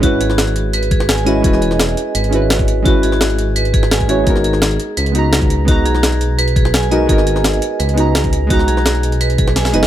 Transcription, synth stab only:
X:1
M:4/4
L:1/8
Q:1/4=170
K:G#m
V:1 name="Synth stab"
[G,CEFB]6- [G,CEFB] [G,CEFB] | [G,CEFB]4- [G,CEFB] [G,CEFB]3 | [G,CEFB]6- [G,CEFB] [G,CEFc] | [G,B,DFA]4- [G,B,DFA] [G,B,DFa]3 |
[G,B,DFa]6- [G,B,DFa] [G,B,DFA] | [G,B,DFA]4- [G,B,DFA] [G,B,DFa]3 | [G,B,DFa]6- [G,B,DFa] [G,B,DFB] |]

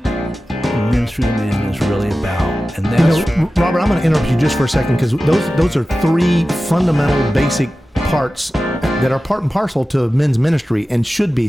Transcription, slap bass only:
X:1
M:4/4
L:1/16
Q:1/4=102
K:Bbmix
V:1 name="Slap bass" clef=bass
B,,,2 z C,, F,, z B,, z3 C,,2 B,,,2 D,, z | B,,,2 z C,, F,, z B,, z3 C,,2 B,,,2 D,, z | B,,,2 z D,, F,, z B,, z3 D,,2 z2 B,,,2 | B,,,2 B,,,2 z2 B,,,2 z2 B,,,2 B,,,2 z2 |]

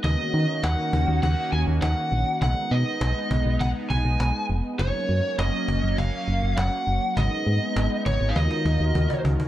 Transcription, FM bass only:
X:1
M:4/4
L:1/16
Q:1/4=101
K:Ebm
V:1 name="FM bass" clef=bass
E,, z E, z E,, z E,, E,, E,, z E,, E,, E,, z B,,, z | =B,,, z =B,, z B,,, z B,,, B,,, B,,, z B,,, B,,, B,,, z F,,, z | G,,, z G,, z G,,, z G,,, G,,, G,,, z G,,, G,,, G,,, z G,,, z | A,,, z A,, z A,,, z A,,, A,,, E,, z E,, E,, E,, z D,, z |]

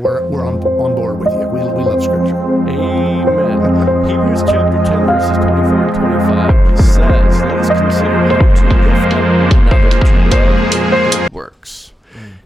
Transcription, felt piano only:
X:1
M:4/4
L:1/8
Q:1/4=149
K:Fm
V:1 name="Felt piano"
c3 c3 e2- | e c6- c | c3 c3 e2- | e f6- f |
c3 c3 e2- | e c6- c | c3 c3 c2 |]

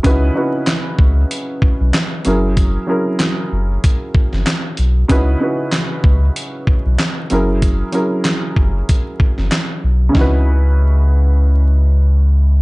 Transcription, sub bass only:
X:1
M:4/4
L:1/16
Q:"Swing 16ths" 1/4=95
K:C#dor
V:1 name="Sub bass" clef=bass
C,,2 z4 C,,2 z3 B,,, z2 F,,,2- | F,,,2 z4 F,,,2 z3 F,,, z2 B,,,2 | C,,2 z4 C,,2 z3 B,,, z2 F,,,2- | F,,,2 z4 F,,,2 z3 F,,, z2 B,,,2 |
C,,16 |]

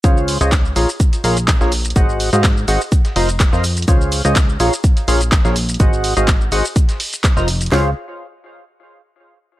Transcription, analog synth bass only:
X:1
M:4/4
L:1/16
Q:"Swing 16ths" 1/4=125
K:Db
V:1 name="Analog synth bass" clef=bass
D,,3 D,,3 B,,, z3 B,,,3 B,,,3 | A,,,3 A,,3 A,,, z3 F,,,3 F,,3 | D,,3 D,,3 B,,, z3 B,,,3 B,,,3 | A,,,3 A,,,3 A,,, z6 F,,,3 |
D,,2 z12 z2 |]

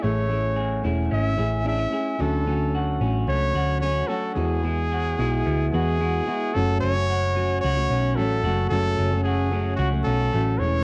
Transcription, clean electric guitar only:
X:1
M:4/4
L:1/16
Q:1/4=111
K:F#m
V:1 name="Clean electric guitar"
A,2 E2 G2 E2 C2 G2 D E G2 | D,2 C2 F2 C2 A,2 F2 C2 F2 | E,2 E2 F2 E2 B,2 F2 E2 F2 | F,,2 C2 F2 C2 F2 C2 A,2 F2 |
F,,2 C2 F2 C2 F2 C2 A,2 E,2 |]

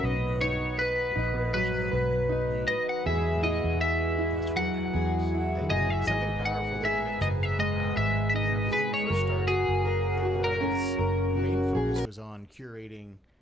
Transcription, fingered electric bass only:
X:1
M:4/4
L:1/16
Q:"Swing 16ths" 1/4=79
K:B
V:1 name="Fingered electric bass" clef=bass
B,,,6 A,,,4 B,,,4 z2 | E,,3 E,,6- E,, E,,4 F,,,2 | G,,,6 F,,,4 G,,,4 z2 | F,,,3 F,,,6- F,,, F,,,4 A,,,2 |]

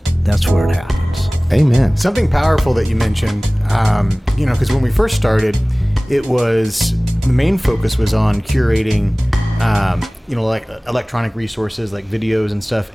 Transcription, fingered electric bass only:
X:1
M:4/4
L:1/16
Q:"Swing 16ths" 1/4=71
K:E
V:1 name="Fingered electric bass" clef=bass
E,,,2 F,,, z E,,, F,,, E,,, z G,,, z E,,, F,,, E,,,3 z | G,,,2 A,,, z G,,, F,,, G,,, z G,,, z B,,, G,,, z4 | A,,,2 B,,, z A,,, B,,, A,,, z C,, z A,,, B,,, A,,,3 z |]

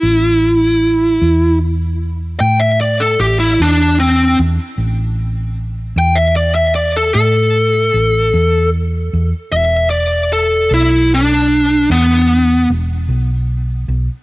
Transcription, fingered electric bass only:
X:1
M:12/8
L:1/16
Q:3/8=51
K:Ador
V:1 name="Fingered electric bass" clef=bass
A,,,6 E,,6 A,,4 A,,,2 E,,4 E,, z | A,,,6 E,,6 A,,4 A,,,2 E,,4 E,, z | E,,,6 B,,,6 E,,4 E,,,2 B,,,4 B,,, z |]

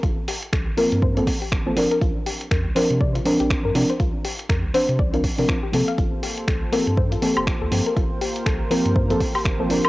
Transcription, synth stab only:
X:1
M:4/4
L:1/16
Q:"Swing 16ths" 1/4=121
K:Gm
V:1 name="Synth stab"
z6 [F,B,CB]3 [F,B,CA] z3 [F,B,CA] [F,CDB]2- | [F,CDB]6 [F,CDB]2 z2 [F,CDB]4 [F,CDB] z | z6 [F,CDc]3 [F,CDB] z [F,CDB]2 z [F,B,CA]2- | [F,B,CA]6 [F,B,CA]2 z2 [F,B,CA]4 [F,B,CA] z |
z6 [F,B,CB]3 [F,B,CA] z3 [F,B,CA] [F,CDB]2 |]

